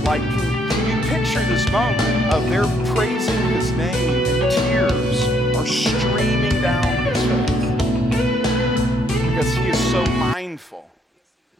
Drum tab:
HH |xxxxxxxo|xxxxxxxo|xxxxxxxx|xxxxxxxo|
TB |--x---x-|--x---x-|--x---x-|--x---x-|
SD |--o---o-|--o---o-|--o---o-|--o---o-|
BD |o----o-o|-------o|----oo-o|o------o|